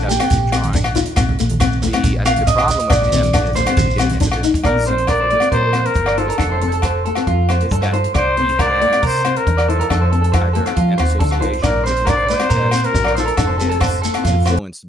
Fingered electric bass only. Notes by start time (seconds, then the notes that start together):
Already playing: A#1
0.31 A#1
1.17 A#1
1.40 A#1
2.04 A#1
2.90 A#1
3.13 A#1
3.77 A#1
4.65 A#1
5.52 A#2
5.96 G1
6.40 F1
7.27 F2
7.71 G2
8.16 C2
9.03 C3
9.47 E2
9.91 F2
10.78 F3
10.99 D#2
11.21 D2
11.43 C2
11.64 A#1
12.51 A#2
12.95 A#1
13.38 F1
14.25 F2